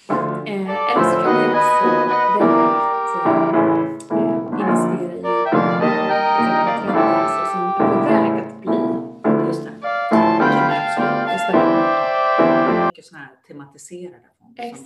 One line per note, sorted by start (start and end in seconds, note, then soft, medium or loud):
0.09 0.34 D2 medium
0.09 0.34 D3 medium
0.09 0.34 F3 medium
0.09 0.34 A3 soft
0.09 0.34 F4 medium
0.67 0.94 A4 medium
0.67 0.97 D5 medium
0.95 1.20 A1 medium
0.95 1.21 A1 medium
0.95 1.20 A2 medium
0.95 1.20 D3 medium
0.95 1.20 F3 medium
0.95 1.20 A3 medium
0.95 1.20 F4 medium
0.95 1.23 C5 medium
0.95 1.26 E5 medium
1.24 1.49 D#2 medium
1.24 1.49 D#3 medium
1.24 1.49 F#3 medium
1.24 1.49 B3 medium
1.24 1.49 F#4 medium
1.24 1.53 B4 medium
1.24 1.51 D#5 medium
1.24 1.53 D#5 medium
1.24 1.51 F#5 medium
1.53 2.36 B4 medium
1.53 2.06 D#5 medium
1.53 2.36 D#5 medium
1.53 2.12 G#5 medium
1.83 2.06 D#2 soft
1.83 2.07 D#2 soft
1.83 2.07 D#3 soft
1.83 2.06 F#3 soft
1.83 2.07 B3 soft
1.83 2.07 F#4 soft
2.10 2.23 D#5 medium
2.10 2.23 F#5 medium
2.39 2.63 E2 medium
2.39 2.63 D3 medium
2.39 2.63 E3 medium
2.39 2.63 G3 medium
2.39 2.63 A#3 medium
2.39 2.64 E4 medium
2.39 3.50 G4 soft
2.39 2.92 A#4 medium
2.39 3.50 A#4 soft
2.39 2.92 D5 medium
3.25 3.49 A#1 medium
3.25 3.49 A#2 medium
3.25 3.49 D3 medium
3.25 3.49 G3 medium
3.25 3.49 A#3 medium
3.25 3.49 E4 medium
3.53 3.77 A1 medium
3.53 3.77 A2 medium
3.53 3.77 C#3 medium
3.53 3.77 E3 medium
3.53 3.77 A3 medium
3.53 3.77 E4 medium
4.10 4.34 E1 soft
4.10 4.34 E1 medium
4.10 4.34 E2 soft
4.10 4.34 C#3 soft
4.10 4.34 E3 soft
4.10 4.34 A3 soft
4.10 4.34 E4 soft
4.39 4.66 G#1 soft
4.46 4.53 G1 soft
4.52 4.60 G#1 medium
4.60 4.67 A1 medium
4.67 4.91 A#1 medium
4.67 4.91 A#2 medium
4.67 4.91 D3 medium
4.67 4.91 F3 medium
4.67 4.91 A#3 medium
4.67 4.91 F4 medium
5.24 5.44 A#4 medium
5.24 5.44 D5 medium
5.46 5.52 E5 soft
5.46 5.52 G5 medium
5.52 5.76 F1 medium
5.52 5.76 F2 medium
5.52 5.76 D3 medium
5.52 5.76 F3 medium
5.52 5.76 A#3 medium
5.52 5.76 F4 medium
5.52 5.79 D5 medium
5.52 5.79 F5 medium
5.81 6.04 D#2 medium
5.81 6.05 D#2 medium
5.81 6.05 D#3 medium
5.81 6.05 G3 medium
5.81 6.05 A#3 medium
5.81 6.05 G4 medium
5.81 6.07 D#5 medium
5.81 6.09 D#5 medium
5.81 6.10 A5 medium
6.09 6.91 A#4 medium
6.09 6.62 D#5 medium
6.09 6.91 D#5 medium
6.09 6.62 G5 medium
6.38 6.61 A#1 soft
6.38 6.62 A#1 medium
6.38 6.61 A#2 soft
6.38 6.61 D#3 soft
6.38 6.62 G3 soft
6.38 6.61 A#3 soft
6.38 6.62 G4 soft
6.66 6.95 G1 soft
6.66 6.76 D5 medium
6.66 6.76 F5 medium
6.74 6.80 F#1 soft
6.80 6.87 G1 medium
6.87 6.94 G#1 medium
6.87 6.94 D5 soft
6.87 6.95 F5 medium
6.94 7.18 A1 medium
6.94 7.19 A1 medium
6.94 7.18 A2 medium
6.94 7.18 D3 medium
6.94 7.18 G3 medium
6.94 7.18 A3 soft
6.94 7.18 E4 medium
6.94 8.05 G4 medium
6.94 7.48 A4 medium
6.94 7.48 E5 medium
7.79 8.04 E1 medium
7.79 8.04 E2 medium
7.79 8.04 D3 medium
7.79 8.04 G3 medium
7.79 8.04 A3 medium
7.79 8.04 E4 medium
8.08 8.32 A1 medium
8.08 8.33 A1 medium
8.08 8.33 A2 medium
8.08 8.32 C#3 medium
8.08 8.33 G3 medium
8.08 8.33 A3 medium
8.08 8.33 E4 medium
8.67 8.91 E1 soft
8.67 8.91 E2 soft
8.67 8.91 C#3 soft
8.67 8.91 G3 soft
8.67 8.91 A3 soft
8.67 8.91 E4 soft
9.24 9.49 D2 medium
9.24 9.49 D3 medium
9.24 9.49 F3 medium
9.24 9.49 A3 soft
9.24 9.49 E4 medium
9.83 10.09 D5 medium
9.83 10.13 F5 medium
10.11 10.35 A1 medium
10.11 10.35 A2 medium
10.11 10.35 D3 medium
10.11 10.35 F3 medium
10.11 10.35 A3 medium
10.11 10.35 E4 medium
10.11 10.38 A5 medium
10.11 10.38 C6 medium
10.40 10.64 D2 medium
10.40 10.64 D3 medium
10.40 10.64 G3 medium
10.40 10.64 B3 medium
10.40 10.64 F4 medium
10.40 11.49 F5 medium
10.40 10.97 G5 medium
10.40 10.67 G5 medium
10.40 10.67 B5 medium
10.70 10.95 F5 medium
10.70 10.98 A5 medium
10.96 11.20 D2 medium
10.96 11.20 D2 soft
10.96 11.20 D3 soft
10.96 11.20 G3 soft
10.96 11.20 B3 soft
10.96 11.20 F4 soft
10.96 11.24 D5 medium
10.96 11.24 G5 medium
11.26 11.52 F5 medium
11.26 11.55 A5 medium
11.53 11.77 E2 medium
11.53 11.77 D3 medium
11.53 11.77 E3 medium
11.53 11.77 G3 medium
11.53 11.77 C4 medium
11.53 11.77 E4 medium
11.53 12.90 C5 medium
11.53 12.90 D5 medium
11.53 12.90 E5 medium
11.53 12.90 G5 medium
12.38 12.62 E2 medium
12.38 12.62 D3 medium
12.38 12.62 E3 medium
12.38 12.62 G3 medium
12.38 12.62 C4 medium
12.38 12.62 E4 medium
12.66 12.90 F2 medium
12.66 12.90 F3 medium
12.66 12.90 A3 medium
12.66 12.90 C4 medium
12.66 12.90 G4 medium